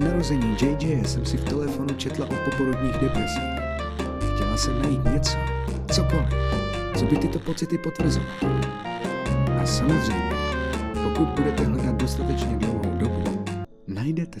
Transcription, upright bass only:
Already playing: G1
0.83 C2
1.46 F2
2.52 C2
3.15 D2
4.20 G1
4.84 C2
5.89 C2
6.52 G1
6.94 G1
7.15 G1
7.99 C2
8.42 C2
9.26 C2
9.89 D2
10.94 D2
11.36 D2
11.58 C#2
12.62 F2

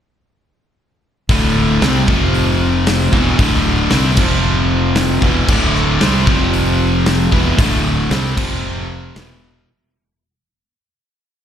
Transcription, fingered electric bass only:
1.29 D1
1.82 C2
2.08 F1
3.12 E1
3.39 D1
3.93 C2
4.18 F1
5.22 E1
5.48 D1
6.02 C2
6.27 F1
7.32 E1
7.59 D1
8.11 C2
8.37 F1
9.16 E1

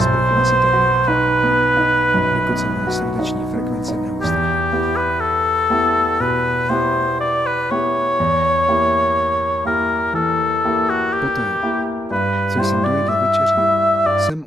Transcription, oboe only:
0.01 C5
1.08 B4
4.21 G4
4.96 B4
5.20 A4
6.21 B4
6.69 C5
7.20 D5
7.47 B4
7.71 C#5
9.67 A#4
10.15 A4
10.90 F#4
11.13 G4
12.11 B4
12.60 C5
12.84 D5
13.09 E5
14.06 D5

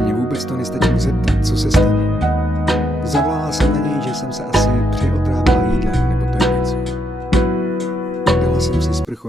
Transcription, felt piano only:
Already playing: F#1 F#2 F#3 A#3 D#4 F#4 A#4 D#5 F#5
0.80 F#3 A#3 D#4 A#4
1.74 G#1 G#2 G#3 B3 D#4 B4 D#5
1.79 B4
2.22 D#5 F#5
2.67 D#3 G#3 B3 B4
3.15 E5 G#5
3.60 D#3 G#3 B3 B4
4.53 G#3 B3 D#4 B4 D#5 G#5
5.46 F#3 B3 E4 B4 F#5
6.39 F#3 B3 E4 B4
7.32 F#3 B3 E4 B4
8.26 F#3 B3 E4 F#4 B4 C#5

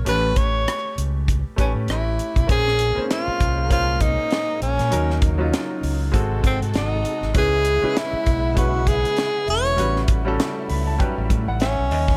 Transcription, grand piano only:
0.05 A3 C#4 G4 B4
1.56 A3 C#4 G4 B4
2.47 A#3 C#4 G#4 C5
2.95 A#3 C4 G#4 C5
3.02 C#4
3.69 A#3 C#4 G#4 C5
4.90 F#3 C#4 D#4 A#4
5.38 F#3 C#4 D#4 F4
6.12 G#3 C4 F#4 A4
7.34 G#3 C#4 E4 B4
7.82 G#3 C#4 E4 B4
8.55 G#3 C#4 E4 B4
9.76 G3 C#4 F#4 B4
10.25 G3 C#4 F#4 A4
10.69 B5
10.87 A5
10.98 F#3 G3 C#4 B4 G5
11.48 F#5
11.61 E5
11.91 D#5

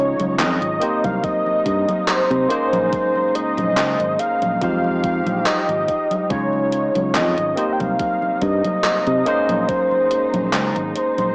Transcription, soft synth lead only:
Already playing: C#5
0.40 D#5
1.04 F5
1.24 D#5
2.08 C5
2.93 C5
3.35 D#5
4.19 F5
4.62 F5
5.46 D#5
6.31 C#5
7.15 D#5
7.73 G5
7.80 F5
8.42 D#5
9.68 C5
10.95 C5

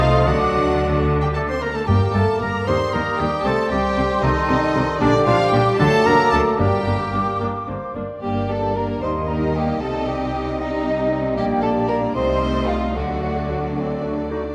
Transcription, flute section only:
Already playing: D#6
0.28 D6
1.87 D6
2.67 D#6
3.46 C6
5.02 D6
5.80 D6
6.60 D6
8.23 G5
8.50 A5
8.76 A#5
9.04 C6
9.30 A#5
9.56 G5
9.82 A5
10.08 G5
10.60 D#5
11.37 G5
11.63 A5
11.88 A#5
12.15 C6
12.68 F5
12.95 F#5

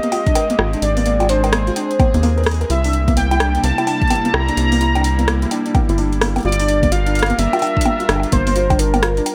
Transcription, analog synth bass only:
0.59 G#1
0.82 G#1
2.14 D#2
2.70 C2
3.64 C2
4.34 C2
4.57 C2
5.89 G1
6.45 G1
7.39 G1
8.09 G1
8.32 G1

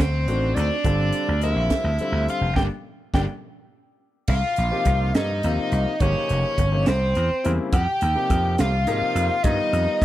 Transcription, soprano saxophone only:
0.00 C5
0.55 D5
1.43 E5
2.30 F5
2.56 G5
3.15 G5
4.28 F5
5.15 D#5
6.01 C#5
6.88 C5
7.73 G5
8.60 F5
9.43 D#5

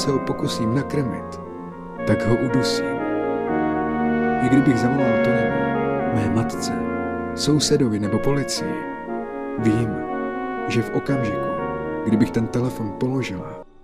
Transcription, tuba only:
Already playing: E2
0.39 F2
1.45 F2
1.98 A#1
3.50 D#2
5.02 C#2
6.01 D#2
6.51 F2
8.05 A#1
9.58 D#2
11.08 C#2
11.57 D#2
12.08 F2
12.60 A#1

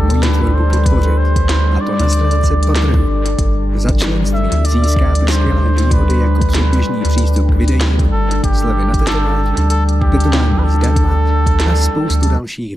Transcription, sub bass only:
Already playing: D2
1.99 D2
3.07 G1
3.39 G1
4.52 D2
7.05 D2
8.12 G1
8.44 G1
9.57 D2
12.10 D2

